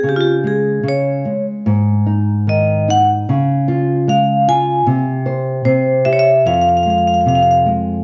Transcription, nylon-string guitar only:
X:1
M:2/4
L:1/8
Q:1/4=75
K:Dblyd
V:1 name="Nylon-string guitar" clef=bass
D, A, D, A, | A,, E E, E | D, F A, F | C, c C, G |
F,, A, C, A, |]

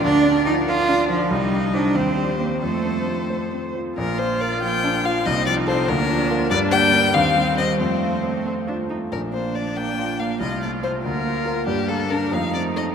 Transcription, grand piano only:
X:1
M:6/8
L:1/8
Q:3/8=93
K:Bb
V:1 name="Grand piano"
D,, D F, B D F, | C,, G, [Ec] E,, G, [Cc] | F,, C F, c C F, | B,,, F, B F, D F, |
C,, F, [FA] D,, F, [FB] | G,, G, [DB] E,, G, [Cc] | F,, A, c A, F A, | B,,, B, d B, F B, |
C,, A, [Fc] D,, B, [FB] | G,, B, [DB] F,, C [EA] |]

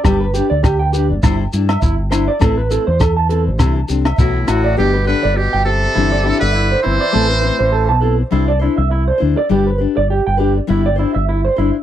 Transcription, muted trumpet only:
X:1
M:4/4
L:1/16
Q:"Swing 16ths" 1/4=102
K:G
V:1 name="Muted trumpet"
z16 | z12 E2 F2 | G2 B2 G2 A4- A B3 c2- | c6 z8 z2 |
z16 |]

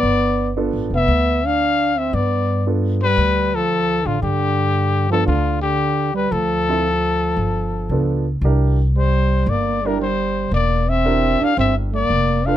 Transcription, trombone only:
X:1
M:4/4
L:1/8
Q:"Swing" 1/4=114
K:Gmix
V:1 name="Trombone" clef=bass
B,2 z B,2 D2 C | B,2 z G,2 F,2 D, | D,3 F, D, D,2 G, | F,6- F, z |
z2 G,2 _B, G, G,2 | _B, C2 D C B,2 D |]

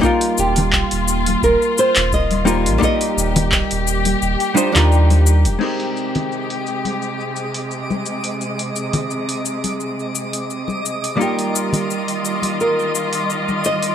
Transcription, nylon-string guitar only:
X:1
M:4/4
L:1/8
Q:"Swing 16ths" 1/4=86
K:Ablyd
V:1 name="Nylon-string guitar"
F G3 B c e2 | e6 z2 | z8 | z8 |
G4 B3 e |]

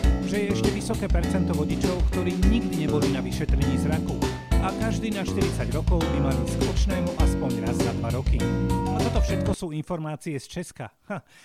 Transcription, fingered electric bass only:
X:1
M:4/4
L:1/16
Q:"Swing 16ths" 1/4=100
K:Ador
V:1 name="Fingered electric bass" clef=bass
B,,, z2 A,, B,,,3 B,,, E,,3 B,,,2 z F,, z | B,,, z2 A,, B,,,3 B,,, E,,3 B,,,2 z A,,, z | A,,, z2 F,, A,,,3 A,,, D,,3 A,,,2 z E,, z | F,,, z2 E,, F,,,3 F,,, ^A,,,3 F,,,2 z F,,, A,,, |]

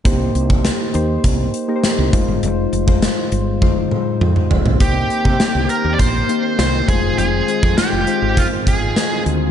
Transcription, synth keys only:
X:1
M:4/4
L:1/16
Q:1/4=101
K:Cm
V:1 name="Synth keys"
[B,EGc]4- [B,EGc] z [B,EGc]4 z [B,EGBc]3 [A,EFc]2- | [A,EFc]2 z [A,EFc]4 z [A,EFc]6 z2 | [B,EGc]2 z [B,EGc]4- [B,EGc] z2 [B,EGc]4 [A,EFc]2- | [A,EFc] z [A,EFc]3 z [A,EFc]6 z4 |]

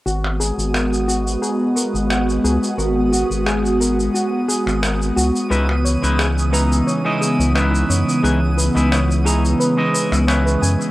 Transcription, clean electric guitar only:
X:1
M:4/4
L:1/16
Q:"Swing 16ths" 1/4=88
K:G#m
V:1 name="Clean electric guitar"
z16 | z16 | [G,CDEB] z2 [G,CDEB] z2 [G,CDEa]3 [G,CDEd]3 [G,CDEB]4 | [G,CDEB] z2 [G,CDEB] z2 [G,CDEa]3 [G,CDEd]3 [G,CEB]4 |]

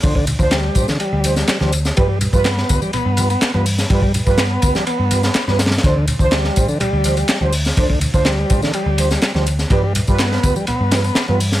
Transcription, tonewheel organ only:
X:1
M:4/4
L:1/16
Q:1/4=124
K:Ddor
V:1 name="Tonewheel organ" clef=bass
D, D, z2 G,3 D, G,3 G, G, G, z2 | G, G, z2 B,3 G, B,3 B, B, B, z2 | G, G, z2 B,3 G, B,3 B, B, B, z2 | D, D, z2 G,3 D, G,3 G, G, G, z2 |
D, D, z2 G,3 D, G,3 G, G, G, z2 | G, G, z2 B,3 G, B,3 B, B, B, z2 |]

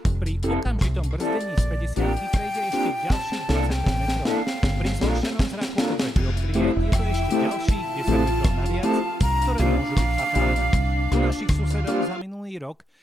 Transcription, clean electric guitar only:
X:1
M:4/4
L:1/8
Q:"Swing 16ths" 1/4=79
K:F
V:1 name="Clean electric guitar"
z [G,CEA] z [G,CEA] z [B,DGB] z [B,DGB] | z [E,B,DA] z [E,B,DA] z [G,DFB] z [G,DFB] | z [CEAc] z [CEAc] z [CEAc] z [CEAc] | z [B,DFc] z [B,DFc] z [B,DFc] z [B,DFc] |]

